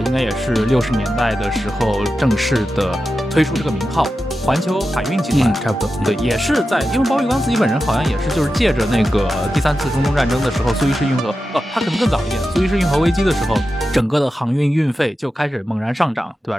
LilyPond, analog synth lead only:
\new Staff \with { instrumentName = "Analog synth lead" } { \time 4/4 \key g \minor \tempo 4 = 120 c''8 d''4 ees''8 f''8 g''4 bes''8 | bes'8 c''8 bes'8. a'16 g'4. r8 | c''8 d''4 ees''8 f''8 g''4 a''8 | d''8 f''4 g''8 f''8 g''4 a''8 |
c''8 d''4 ees''8 f''8 g''4 a''8 | d''8 ees''4 f''8 r2 | d''8. ees''16 f''4 g''8. a''16 g''8. r16 | }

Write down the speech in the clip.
应该也是六十年代的时候正式的推出这个名号。环球海运集团差不多，对，也是在，因为包玉刚自己本人好像也是，就是借着那个第三次中东战争的时候，苏伊士运河，哦，他可能更早一点，苏伊士运河危机的时候，整个的航运运费就开始猛然上涨，对吧？